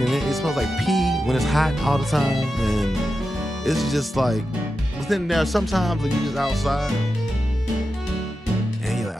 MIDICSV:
0, 0, Header, 1, 7, 480
1, 0, Start_track
1, 0, Key_signature, 2, "major"
1, 0, Tempo, 393185
1, 254, Time_signature, 4, 2, 24, 8
1, 11093, End_track
2, 0, Start_track
2, 0, Title_t, "Fiddle"
2, 0, Program_c, 0, 110
2, 99, Note_on_c, 0, 73, 94
2, 264, Note_on_c, 0, 74, 99
2, 282, Note_off_c, 0, 73, 0
2, 578, Note_on_c, 0, 78, 107
2, 597, Note_off_c, 0, 74, 0
2, 1045, Note_on_c, 0, 79, 105
2, 1064, Note_off_c, 0, 78, 0
2, 1515, Note_off_c, 0, 79, 0
2, 1522, Note_on_c, 0, 69, 101
2, 1994, Note_on_c, 0, 71, 88
2, 2012, Note_off_c, 0, 69, 0
2, 2164, Note_on_c, 0, 73, 92
2, 2183, Note_off_c, 0, 71, 0
2, 2479, Note_on_c, 0, 76, 93
2, 2497, Note_off_c, 0, 73, 0
2, 2961, Note_on_c, 0, 73, 95
2, 2979, Note_off_c, 0, 76, 0
2, 3442, Note_on_c, 0, 71, 86
2, 3461, Note_off_c, 0, 73, 0
2, 3618, Note_on_c, 0, 73, 88
2, 3636, Note_off_c, 0, 71, 0
2, 3922, Note_off_c, 0, 73, 0
2, 3929, Note_on_c, 0, 74, 92
2, 5485, Note_off_c, 0, 74, 0
2, 7289, Note_on_c, 0, 69, 87
2, 7480, Note_on_c, 0, 73, 74
2, 7499, Note_off_c, 0, 69, 0
2, 7766, Note_off_c, 0, 73, 0
2, 7773, Note_on_c, 0, 76, 100
2, 7958, Note_on_c, 0, 74, 84
2, 7976, Note_off_c, 0, 76, 0
2, 8251, Note_off_c, 0, 74, 0
2, 8258, Note_on_c, 0, 73, 86
2, 8437, Note_on_c, 0, 71, 80
2, 8456, Note_off_c, 0, 73, 0
2, 8729, Note_off_c, 0, 71, 0
2, 8736, Note_on_c, 0, 70, 83
2, 8930, Note_on_c, 0, 69, 77
2, 8948, Note_off_c, 0, 70, 0
2, 9694, Note_off_c, 0, 69, 0
2, 9702, Note_on_c, 0, 66, 85
2, 10296, Note_off_c, 0, 66, 0
2, 11093, End_track
3, 0, Start_track
3, 0, Title_t, "Steel-string acoustic guitar"
3, 0, Program_c, 1, 25
3, 240, Note_on_c, 1, 50, 63
3, 243, Note_on_c, 1, 55, 61
3, 248, Note_on_c, 1, 59, 66
3, 250, Note_on_c, 1, 62, 58
3, 252, Note_on_c, 1, 67, 62
3, 522, Note_off_c, 1, 50, 0
3, 523, Note_off_c, 1, 55, 0
3, 526, Note_off_c, 1, 59, 0
3, 527, Note_off_c, 1, 62, 0
3, 528, Note_off_c, 1, 67, 0
3, 726, Note_on_c, 1, 50, 69
3, 733, Note_on_c, 1, 55, 74
3, 737, Note_on_c, 1, 59, 72
3, 739, Note_on_c, 1, 67, 83
3, 740, Note_on_c, 1, 62, 71
3, 876, Note_off_c, 1, 50, 0
3, 879, Note_off_c, 1, 55, 0
3, 881, Note_off_c, 1, 59, 0
3, 882, Note_off_c, 1, 62, 0
3, 882, Note_off_c, 1, 67, 0
3, 1212, Note_on_c, 1, 50, 50
3, 1219, Note_on_c, 1, 55, 60
3, 1221, Note_on_c, 1, 67, 59
3, 1222, Note_on_c, 1, 62, 61
3, 1224, Note_on_c, 1, 59, 63
3, 1488, Note_off_c, 1, 50, 0
3, 1491, Note_off_c, 1, 55, 0
3, 1492, Note_off_c, 1, 67, 0
3, 1493, Note_off_c, 1, 62, 0
3, 1494, Note_off_c, 1, 59, 0
3, 1685, Note_on_c, 1, 50, 79
3, 1694, Note_on_c, 1, 55, 74
3, 1696, Note_on_c, 1, 59, 84
3, 1699, Note_on_c, 1, 62, 82
3, 1699, Note_on_c, 1, 67, 89
3, 1835, Note_off_c, 1, 50, 0
3, 1840, Note_off_c, 1, 55, 0
3, 1840, Note_off_c, 1, 59, 0
3, 1842, Note_off_c, 1, 62, 0
3, 1842, Note_off_c, 1, 67, 0
3, 2166, Note_on_c, 1, 52, 57
3, 2172, Note_on_c, 1, 55, 62
3, 2175, Note_on_c, 1, 61, 60
3, 2179, Note_on_c, 1, 64, 62
3, 2182, Note_on_c, 1, 69, 69
3, 2445, Note_off_c, 1, 52, 0
3, 2448, Note_off_c, 1, 55, 0
3, 2450, Note_off_c, 1, 61, 0
3, 2451, Note_off_c, 1, 64, 0
3, 2453, Note_off_c, 1, 69, 0
3, 2649, Note_on_c, 1, 52, 72
3, 2653, Note_on_c, 1, 55, 80
3, 2655, Note_on_c, 1, 61, 78
3, 2657, Note_on_c, 1, 64, 76
3, 2664, Note_on_c, 1, 69, 83
3, 2797, Note_off_c, 1, 52, 0
3, 2799, Note_off_c, 1, 55, 0
3, 2800, Note_off_c, 1, 61, 0
3, 2801, Note_off_c, 1, 64, 0
3, 2805, Note_off_c, 1, 69, 0
3, 3129, Note_on_c, 1, 52, 51
3, 3135, Note_on_c, 1, 61, 56
3, 3136, Note_on_c, 1, 55, 55
3, 3138, Note_on_c, 1, 64, 54
3, 3146, Note_on_c, 1, 69, 58
3, 3406, Note_off_c, 1, 52, 0
3, 3410, Note_off_c, 1, 55, 0
3, 3410, Note_off_c, 1, 61, 0
3, 3411, Note_off_c, 1, 64, 0
3, 3415, Note_off_c, 1, 69, 0
3, 3609, Note_on_c, 1, 52, 74
3, 3614, Note_on_c, 1, 55, 84
3, 3622, Note_on_c, 1, 61, 75
3, 3622, Note_on_c, 1, 64, 84
3, 3625, Note_on_c, 1, 69, 78
3, 3757, Note_off_c, 1, 52, 0
3, 3760, Note_off_c, 1, 55, 0
3, 3764, Note_off_c, 1, 61, 0
3, 3764, Note_off_c, 1, 64, 0
3, 3765, Note_off_c, 1, 69, 0
3, 4087, Note_on_c, 1, 50, 59
3, 4092, Note_on_c, 1, 54, 58
3, 4094, Note_on_c, 1, 62, 61
3, 4094, Note_on_c, 1, 66, 69
3, 4096, Note_on_c, 1, 57, 59
3, 4103, Note_on_c, 1, 71, 60
3, 4366, Note_off_c, 1, 50, 0
3, 4368, Note_off_c, 1, 54, 0
3, 4369, Note_off_c, 1, 62, 0
3, 4369, Note_off_c, 1, 66, 0
3, 4370, Note_off_c, 1, 57, 0
3, 4374, Note_off_c, 1, 71, 0
3, 4565, Note_on_c, 1, 50, 76
3, 4573, Note_on_c, 1, 54, 69
3, 4580, Note_on_c, 1, 57, 68
3, 4581, Note_on_c, 1, 62, 75
3, 4583, Note_on_c, 1, 66, 80
3, 4583, Note_on_c, 1, 71, 88
3, 4716, Note_off_c, 1, 50, 0
3, 4720, Note_off_c, 1, 54, 0
3, 4723, Note_off_c, 1, 57, 0
3, 4724, Note_off_c, 1, 62, 0
3, 4724, Note_off_c, 1, 71, 0
3, 4725, Note_off_c, 1, 66, 0
3, 5047, Note_on_c, 1, 50, 60
3, 5053, Note_on_c, 1, 54, 54
3, 5055, Note_on_c, 1, 57, 56
3, 5057, Note_on_c, 1, 66, 60
3, 5059, Note_on_c, 1, 62, 53
3, 5063, Note_on_c, 1, 71, 64
3, 5326, Note_off_c, 1, 50, 0
3, 5329, Note_off_c, 1, 54, 0
3, 5330, Note_off_c, 1, 57, 0
3, 5331, Note_off_c, 1, 66, 0
3, 5332, Note_off_c, 1, 62, 0
3, 5334, Note_off_c, 1, 71, 0
3, 5536, Note_on_c, 1, 50, 72
3, 5543, Note_on_c, 1, 57, 76
3, 5544, Note_on_c, 1, 54, 71
3, 5546, Note_on_c, 1, 66, 81
3, 5549, Note_on_c, 1, 62, 83
3, 5554, Note_on_c, 1, 71, 77
3, 5681, Note_off_c, 1, 50, 0
3, 5685, Note_off_c, 1, 54, 0
3, 5685, Note_off_c, 1, 57, 0
3, 5686, Note_off_c, 1, 66, 0
3, 5688, Note_off_c, 1, 62, 0
3, 5690, Note_off_c, 1, 71, 0
3, 6012, Note_on_c, 1, 50, 52
3, 6012, Note_on_c, 1, 54, 56
3, 6018, Note_on_c, 1, 57, 58
3, 6023, Note_on_c, 1, 61, 60
3, 6027, Note_on_c, 1, 66, 69
3, 6288, Note_off_c, 1, 50, 0
3, 6288, Note_off_c, 1, 54, 0
3, 6291, Note_off_c, 1, 57, 0
3, 6294, Note_off_c, 1, 61, 0
3, 6296, Note_off_c, 1, 66, 0
3, 6496, Note_on_c, 1, 50, 70
3, 6499, Note_on_c, 1, 54, 75
3, 6501, Note_on_c, 1, 57, 73
3, 6501, Note_on_c, 1, 61, 75
3, 6502, Note_on_c, 1, 66, 76
3, 6641, Note_off_c, 1, 50, 0
3, 6643, Note_off_c, 1, 54, 0
3, 6643, Note_off_c, 1, 57, 0
3, 6644, Note_off_c, 1, 61, 0
3, 6644, Note_off_c, 1, 66, 0
3, 6966, Note_on_c, 1, 50, 58
3, 6972, Note_on_c, 1, 54, 58
3, 6973, Note_on_c, 1, 57, 60
3, 6980, Note_on_c, 1, 66, 64
3, 6981, Note_on_c, 1, 61, 63
3, 7245, Note_off_c, 1, 50, 0
3, 7249, Note_off_c, 1, 54, 0
3, 7249, Note_off_c, 1, 57, 0
3, 7252, Note_off_c, 1, 66, 0
3, 7253, Note_off_c, 1, 61, 0
3, 7452, Note_on_c, 1, 50, 82
3, 7455, Note_on_c, 1, 54, 81
3, 7456, Note_on_c, 1, 57, 77
3, 7462, Note_on_c, 1, 61, 79
3, 7463, Note_on_c, 1, 66, 83
3, 7599, Note_off_c, 1, 50, 0
3, 7601, Note_off_c, 1, 54, 0
3, 7601, Note_off_c, 1, 57, 0
3, 7604, Note_off_c, 1, 61, 0
3, 7605, Note_off_c, 1, 66, 0
3, 7938, Note_on_c, 1, 55, 60
3, 7939, Note_on_c, 1, 57, 55
3, 7945, Note_on_c, 1, 62, 65
3, 7949, Note_on_c, 1, 69, 64
3, 8211, Note_off_c, 1, 55, 0
3, 8212, Note_off_c, 1, 57, 0
3, 8215, Note_off_c, 1, 62, 0
3, 8217, Note_off_c, 1, 69, 0
3, 8412, Note_on_c, 1, 55, 68
3, 8419, Note_on_c, 1, 57, 80
3, 8424, Note_on_c, 1, 62, 78
3, 8425, Note_on_c, 1, 69, 84
3, 8559, Note_off_c, 1, 55, 0
3, 8562, Note_off_c, 1, 57, 0
3, 8565, Note_off_c, 1, 62, 0
3, 8566, Note_off_c, 1, 69, 0
3, 8896, Note_on_c, 1, 55, 56
3, 8906, Note_on_c, 1, 57, 63
3, 8907, Note_on_c, 1, 62, 57
3, 8909, Note_on_c, 1, 69, 66
3, 9171, Note_off_c, 1, 55, 0
3, 9176, Note_off_c, 1, 57, 0
3, 9176, Note_off_c, 1, 62, 0
3, 9177, Note_off_c, 1, 69, 0
3, 9372, Note_on_c, 1, 55, 69
3, 9374, Note_on_c, 1, 57, 78
3, 9381, Note_on_c, 1, 62, 83
3, 9387, Note_on_c, 1, 69, 85
3, 9519, Note_off_c, 1, 55, 0
3, 9520, Note_off_c, 1, 57, 0
3, 9524, Note_off_c, 1, 62, 0
3, 9527, Note_off_c, 1, 69, 0
3, 9853, Note_on_c, 1, 50, 58
3, 9858, Note_on_c, 1, 54, 66
3, 9864, Note_on_c, 1, 62, 62
3, 9864, Note_on_c, 1, 66, 63
3, 9865, Note_on_c, 1, 57, 67
3, 10129, Note_off_c, 1, 50, 0
3, 10132, Note_off_c, 1, 54, 0
3, 10135, Note_off_c, 1, 57, 0
3, 10135, Note_off_c, 1, 62, 0
3, 10135, Note_off_c, 1, 66, 0
3, 10342, Note_on_c, 1, 50, 77
3, 10347, Note_on_c, 1, 54, 78
3, 10349, Note_on_c, 1, 57, 83
3, 10353, Note_on_c, 1, 62, 76
3, 10356, Note_on_c, 1, 66, 89
3, 10485, Note_off_c, 1, 50, 0
3, 10487, Note_off_c, 1, 54, 0
3, 10488, Note_off_c, 1, 57, 0
3, 10490, Note_off_c, 1, 62, 0
3, 10492, Note_off_c, 1, 66, 0
3, 10816, Note_on_c, 1, 50, 58
3, 10823, Note_on_c, 1, 54, 56
3, 10829, Note_on_c, 1, 57, 57
3, 10829, Note_on_c, 1, 62, 64
3, 10832, Note_on_c, 1, 66, 60
3, 11091, Note_off_c, 1, 50, 0
3, 11093, Note_off_c, 1, 54, 0
3, 11093, Note_off_c, 1, 57, 0
3, 11093, Note_off_c, 1, 62, 0
3, 11093, Note_off_c, 1, 66, 0
3, 11093, End_track
4, 0, Start_track
4, 0, Title_t, "Hollow-body jazz guitar"
4, 0, Program_c, 2, 26
4, 81, Note_on_c, 2, 52, 77
4, 256, Note_off_c, 2, 52, 0
4, 256, Note_on_c, 2, 55, 85
4, 568, Note_off_c, 2, 55, 0
4, 568, Note_on_c, 2, 59, 88
4, 1032, Note_off_c, 2, 59, 0
4, 1046, Note_on_c, 2, 59, 85
4, 1529, Note_off_c, 2, 59, 0
4, 1529, Note_on_c, 2, 50, 72
4, 1976, Note_off_c, 2, 50, 0
4, 2006, Note_on_c, 2, 50, 67
4, 2160, Note_off_c, 2, 50, 0
4, 2160, Note_on_c, 2, 52, 85
4, 2474, Note_off_c, 2, 52, 0
4, 2474, Note_on_c, 2, 55, 92
4, 2958, Note_off_c, 2, 55, 0
4, 2958, Note_on_c, 2, 52, 77
4, 3433, Note_off_c, 2, 52, 0
4, 3433, Note_on_c, 2, 50, 70
4, 3595, Note_off_c, 2, 50, 0
4, 3595, Note_on_c, 2, 52, 75
4, 3908, Note_on_c, 2, 54, 69
4, 3922, Note_off_c, 2, 52, 0
4, 5475, Note_off_c, 2, 54, 0
4, 11093, End_track
5, 0, Start_track
5, 0, Title_t, "Upright bass"
5, 0, Program_c, 3, 32
5, 246, Note_on_c, 3, 31, 92
5, 633, Note_off_c, 3, 31, 0
5, 728, Note_on_c, 3, 38, 88
5, 1139, Note_off_c, 3, 38, 0
5, 1204, Note_on_c, 3, 37, 79
5, 1616, Note_off_c, 3, 37, 0
5, 1691, Note_on_c, 3, 35, 73
5, 2100, Note_off_c, 3, 35, 0
5, 2168, Note_on_c, 3, 33, 92
5, 2939, Note_off_c, 3, 33, 0
5, 3126, Note_on_c, 3, 28, 84
5, 3898, Note_off_c, 3, 28, 0
5, 4083, Note_on_c, 3, 38, 90
5, 4856, Note_off_c, 3, 38, 0
5, 5049, Note_on_c, 3, 33, 77
5, 5820, Note_off_c, 3, 33, 0
5, 6005, Note_on_c, 3, 38, 79
5, 6304, Note_off_c, 3, 38, 0
5, 6492, Note_on_c, 3, 37, 91
5, 6959, Note_off_c, 3, 37, 0
5, 6971, Note_on_c, 3, 33, 86
5, 7439, Note_off_c, 3, 33, 0
5, 7451, Note_on_c, 3, 30, 88
5, 7919, Note_off_c, 3, 30, 0
5, 7927, Note_on_c, 3, 31, 78
5, 8397, Note_off_c, 3, 31, 0
5, 8406, Note_on_c, 3, 33, 98
5, 8876, Note_off_c, 3, 33, 0
5, 8884, Note_on_c, 3, 35, 87
5, 9355, Note_off_c, 3, 35, 0
5, 9369, Note_on_c, 3, 37, 86
5, 9838, Note_off_c, 3, 37, 0
5, 9853, Note_on_c, 3, 38, 83
5, 10320, Note_off_c, 3, 38, 0
5, 10331, Note_on_c, 3, 45, 99
5, 10799, Note_off_c, 3, 45, 0
5, 10813, Note_on_c, 3, 42, 83
5, 11093, Note_off_c, 3, 42, 0
5, 11093, End_track
6, 0, Start_track
6, 0, Title_t, "Muted upright bass strokes"
6, 6331, Note_on_c, 9, 29, 39
6, 6453, Note_off_c, 9, 29, 0
6, 11093, End_track
7, 0, Start_track
7, 0, Title_t, "Drums"
7, 82, Note_on_c, 9, 46, 39
7, 204, Note_off_c, 9, 46, 0
7, 244, Note_on_c, 9, 46, 50
7, 246, Note_on_c, 9, 36, 35
7, 366, Note_off_c, 9, 46, 0
7, 368, Note_off_c, 9, 36, 0
7, 720, Note_on_c, 9, 38, 71
7, 720, Note_on_c, 9, 42, 60
7, 842, Note_off_c, 9, 38, 0
7, 842, Note_off_c, 9, 42, 0
7, 1206, Note_on_c, 9, 46, 48
7, 1207, Note_on_c, 9, 36, 34
7, 1328, Note_off_c, 9, 46, 0
7, 1329, Note_off_c, 9, 36, 0
7, 1683, Note_on_c, 9, 38, 74
7, 1683, Note_on_c, 9, 42, 59
7, 1805, Note_off_c, 9, 38, 0
7, 1805, Note_off_c, 9, 42, 0
7, 2002, Note_on_c, 9, 46, 39
7, 2124, Note_off_c, 9, 46, 0
7, 2166, Note_on_c, 9, 46, 52
7, 2168, Note_on_c, 9, 36, 35
7, 2288, Note_off_c, 9, 46, 0
7, 2290, Note_off_c, 9, 36, 0
7, 2651, Note_on_c, 9, 38, 75
7, 2651, Note_on_c, 9, 42, 56
7, 2773, Note_off_c, 9, 38, 0
7, 2773, Note_off_c, 9, 42, 0
7, 2972, Note_on_c, 9, 46, 44
7, 3094, Note_off_c, 9, 46, 0
7, 3128, Note_on_c, 9, 36, 35
7, 3130, Note_on_c, 9, 46, 47
7, 3250, Note_off_c, 9, 36, 0
7, 3253, Note_off_c, 9, 46, 0
7, 3609, Note_on_c, 9, 38, 73
7, 3609, Note_on_c, 9, 42, 55
7, 3731, Note_off_c, 9, 38, 0
7, 3731, Note_off_c, 9, 42, 0
7, 3772, Note_on_c, 9, 38, 30
7, 3894, Note_off_c, 9, 38, 0
7, 3924, Note_on_c, 9, 38, 43
7, 3926, Note_on_c, 9, 46, 42
7, 4046, Note_off_c, 9, 38, 0
7, 4048, Note_off_c, 9, 46, 0
7, 4077, Note_on_c, 9, 46, 46
7, 4084, Note_on_c, 9, 36, 35
7, 4199, Note_off_c, 9, 46, 0
7, 4206, Note_off_c, 9, 36, 0
7, 4559, Note_on_c, 9, 38, 72
7, 4559, Note_on_c, 9, 42, 60
7, 4681, Note_off_c, 9, 38, 0
7, 4681, Note_off_c, 9, 42, 0
7, 4880, Note_on_c, 9, 46, 43
7, 5002, Note_off_c, 9, 46, 0
7, 5044, Note_on_c, 9, 48, 45
7, 5166, Note_off_c, 9, 48, 0
7, 5206, Note_on_c, 9, 48, 63
7, 5328, Note_off_c, 9, 48, 0
7, 5363, Note_on_c, 9, 48, 75
7, 5485, Note_off_c, 9, 48, 0
7, 5526, Note_on_c, 9, 38, 55
7, 5648, Note_off_c, 9, 38, 0
7, 5842, Note_on_c, 9, 49, 73
7, 5846, Note_on_c, 9, 36, 70
7, 5964, Note_off_c, 9, 49, 0
7, 5968, Note_off_c, 9, 36, 0
7, 6009, Note_on_c, 9, 36, 21
7, 6131, Note_off_c, 9, 36, 0
7, 6492, Note_on_c, 9, 36, 20
7, 6493, Note_on_c, 9, 38, 73
7, 6493, Note_on_c, 9, 44, 59
7, 6493, Note_on_c, 9, 51, 61
7, 6614, Note_off_c, 9, 36, 0
7, 6615, Note_off_c, 9, 38, 0
7, 6615, Note_off_c, 9, 44, 0
7, 6615, Note_off_c, 9, 51, 0
7, 6649, Note_on_c, 9, 38, 30
7, 6771, Note_off_c, 9, 38, 0
7, 6806, Note_on_c, 9, 51, 51
7, 6816, Note_on_c, 9, 38, 47
7, 6928, Note_off_c, 9, 51, 0
7, 6938, Note_off_c, 9, 38, 0
7, 6972, Note_on_c, 9, 36, 24
7, 6972, Note_on_c, 9, 51, 63
7, 7094, Note_off_c, 9, 36, 0
7, 7095, Note_off_c, 9, 51, 0
7, 7453, Note_on_c, 9, 36, 26
7, 7457, Note_on_c, 9, 38, 79
7, 7457, Note_on_c, 9, 44, 58
7, 7457, Note_on_c, 9, 51, 77
7, 7575, Note_off_c, 9, 36, 0
7, 7579, Note_off_c, 9, 38, 0
7, 7579, Note_off_c, 9, 44, 0
7, 7579, Note_off_c, 9, 51, 0
7, 7767, Note_on_c, 9, 51, 49
7, 7890, Note_off_c, 9, 51, 0
7, 7928, Note_on_c, 9, 51, 60
7, 7929, Note_on_c, 9, 36, 24
7, 8050, Note_off_c, 9, 51, 0
7, 8051, Note_off_c, 9, 36, 0
7, 8407, Note_on_c, 9, 38, 73
7, 8407, Note_on_c, 9, 44, 59
7, 8407, Note_on_c, 9, 51, 75
7, 8409, Note_on_c, 9, 36, 22
7, 8529, Note_off_c, 9, 38, 0
7, 8529, Note_off_c, 9, 44, 0
7, 8529, Note_off_c, 9, 51, 0
7, 8531, Note_off_c, 9, 36, 0
7, 8724, Note_on_c, 9, 51, 53
7, 8846, Note_off_c, 9, 51, 0
7, 8887, Note_on_c, 9, 36, 19
7, 8887, Note_on_c, 9, 51, 58
7, 9009, Note_off_c, 9, 36, 0
7, 9009, Note_off_c, 9, 51, 0
7, 9370, Note_on_c, 9, 38, 78
7, 9370, Note_on_c, 9, 44, 56
7, 9370, Note_on_c, 9, 51, 68
7, 9371, Note_on_c, 9, 36, 21
7, 9492, Note_off_c, 9, 38, 0
7, 9492, Note_off_c, 9, 44, 0
7, 9492, Note_off_c, 9, 51, 0
7, 9494, Note_off_c, 9, 36, 0
7, 9692, Note_on_c, 9, 51, 44
7, 9814, Note_off_c, 9, 51, 0
7, 9849, Note_on_c, 9, 51, 74
7, 9853, Note_on_c, 9, 36, 29
7, 9971, Note_off_c, 9, 51, 0
7, 9975, Note_off_c, 9, 36, 0
7, 10332, Note_on_c, 9, 38, 76
7, 10332, Note_on_c, 9, 44, 53
7, 10332, Note_on_c, 9, 51, 76
7, 10334, Note_on_c, 9, 36, 20
7, 10454, Note_off_c, 9, 38, 0
7, 10454, Note_off_c, 9, 44, 0
7, 10454, Note_off_c, 9, 51, 0
7, 10456, Note_off_c, 9, 36, 0
7, 10657, Note_on_c, 9, 51, 51
7, 10779, Note_off_c, 9, 51, 0
7, 10815, Note_on_c, 9, 51, 65
7, 10816, Note_on_c, 9, 36, 22
7, 10938, Note_off_c, 9, 36, 0
7, 10938, Note_off_c, 9, 51, 0
7, 10978, Note_on_c, 9, 38, 29
7, 11093, Note_off_c, 9, 38, 0
7, 11093, End_track
0, 0, End_of_file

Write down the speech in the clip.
and it, it, smells like pee when it's hot all the time, and it's just like. But then there are sometimes when you just outside and you're like,